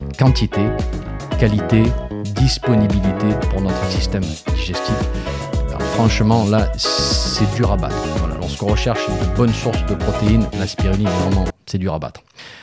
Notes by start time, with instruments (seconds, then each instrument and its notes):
0.00 fingered electric bass C#2
0.14 closed hi-hat
0.26 clean electric guitar F#4 G#4 B4, kick, closed hi-hat
0.52 grand piano D#4 F#4 G#4 C#5 D#5, clean electric guitar F#4 G#4 C#5
0.67 fingered electric bass G#1
0.79 kick, snare, closed hi-hat
0.93 fingered electric bass F#1, closed hi-hat, high conga
1.05 fingered electric bass G#1
1.20 closed hi-hat, low conga
1.31 fingered electric bass E2, clean electric guitar E4 G#4 D#5, kick, closed hi-hat
1.46 closed hi-hat
1.58 grand piano E4 F#4 G#4 B4 D#5, high conga
1.71 fingered electric bass B1, clean electric guitar E4 G#4 D#5
1.85 kick, snare, closed hi-hat
2.11 fingered electric bass G#2
2.25 closed hi-hat
2.36 clean electric guitar E4 G#4 F#5, kick, closed hi-hat
2.63 clean electric guitar E4 G#4 D#5, grand piano E4 F#4 G#4 B4 D#5
2.78 fingered electric bass E2
2.90 kick, snare, closed hi-hat
3.03 fingered electric bass E2, grand piano E4 F#4 G#4 B4 E5, closed hi-hat, high conga
3.16 fingered electric bass G#2, grand piano E4 F#4 G#4 B4 C#5
3.29 fingered electric bass B1, grand piano E4 F#4 G#4 B4 D#5, closed hi-hat, low conga
3.41 fingered electric bass B1, clean electric guitar D#4 A4 B4, kick, closed hi-hat, cabasa
3.58 cabasa
3.68 grand piano C#4 F#4 A4 B4 D#5, open hi-hat, high conga
3.82 fingered electric bass F#2, clean electric guitar D#4 A4 B4, cabasa
3.95 kick, snare, closed hi-hat, cabasa
4.09 cabasa
4.22 fingered electric bass D#2, open hi-hat
4.36 closed hi-hat, cabasa
4.46 clean electric guitar D#4 A4 B4, kick, closed hi-hat, cabasa
4.62 cabasa
4.73 grand piano C#4 F#4 A4 B4 D#5, clean electric guitar D#4 A4 B4, open hi-hat
4.88 fingered electric bass B1, cabasa
5.00 kick, snare, closed hi-hat, cabasa
5.14 fingered electric bass A1, closed hi-hat, high conga, cabasa
5.26 fingered electric bass C#2, clean electric guitar E4 B4 C#5, open hi-hat
5.41 closed hi-hat, low conga, cabasa
5.53 fingered electric bass C#2, kick, closed hi-hat, cabasa
5.68 cabasa
5.79 grand piano C#4 E4 G#4 B4 D#5, open hi-hat, high conga
5.93 fingered electric bass G#2, clean electric guitar E4 B4 C#5, muted conga, cabasa
6.06 kick, snare, closed hi-hat, cabasa
6.20 cabasa
6.32 fingered electric bass F#2, open hi-hat
6.46 closed hi-hat, cabasa
6.57 clean electric guitar E4 B4 E5, kick, closed hi-hat, cabasa
6.73 cabasa
6.83 grand piano C#4 E4 G#4 B4 D#6, clean electric guitar E4 B4 D#5, open hi-hat
6.99 fingered electric bass C#2, muted conga, cabasa
7.11 kick, snare, closed hi-hat, cabasa
7.25 fingered electric bass B1, closed hi-hat, high conga, cabasa
7.36 fingered electric bass G#1, clean electric guitar F#4 G#4 C#5, open hi-hat
7.52 closed hi-hat, low conga, cabasa
7.63 fingered electric bass G#1, kick, closed hi-hat, cabasa
7.78 cabasa
7.90 grand piano D#4 F#4 G#4 C#5 D#5, open hi-hat, high conga
8.03 fingered electric bass D#2, clean electric guitar F#4 G#4 C#5, cabasa
8.16 kick, snare, closed hi-hat, cabasa
8.31 cabasa
8.42 fingered electric bass C#2, open hi-hat
8.56 closed hi-hat, cabasa
8.68 clean electric guitar F#4 G#4 C#5, kick, closed hi-hat, cabasa
8.83 cabasa
8.94 grand piano D#4 F#4 G#4 C#5 D#5, clean electric guitar F#4 G#4 D#5, open hi-hat
9.09 fingered electric bass G#1, cabasa
9.22 kick, snare, closed hi-hat, cabasa
9.35 fingered electric bass F#1, closed hi-hat, high conga, cabasa
9.47 fingered electric bass G#1, open hi-hat
9.62 closed hi-hat, low conga, cabasa
9.73 fingered electric bass E2, clean electric guitar E4 G#4 D#5, kick, closed hi-hat, cabasa
9.88 closed hi-hat, cabasa
10.00 grand piano E4 F#4 G#4 B4 D#5, kick, open hi-hat, high conga
10.14 fingered electric bass B1, clean electric guitar E4 G#4 D#5, muted conga, cabasa
10.26 kick, snare, closed hi-hat, cabasa
10.40 snare, closed hi-hat, cabasa
10.52 fingered electric bass G#2, open hi-hat
10.67 closed hi-hat, cabasa
10.78 clean electric guitar E4 G#4 D#5, kick, snare, closed hi-hat, cabasa
10.93 snare, closed hi-hat, cabasa
11.05 clean electric guitar E4 G#4 B4, grand piano E4 F#4 G#4 B4 D#5, open hi-hat
11.19 fingered electric bass C#3, snare, closed hi-hat, muted conga, cabasa
11.32 kick, snare, closed hi-hat, cabasa
11.46 grand piano E4 F#4 G#4 B4 E5, closed hi-hat, high conga, cabasa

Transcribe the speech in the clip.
quantité, qualité, disponibilité pour notre système digestif. Alors franchement, là, c'est dur à battre. Lorsqu'on recherche de bonnes sources de protéines, la spiruline est vraiment, c'est dur à battre.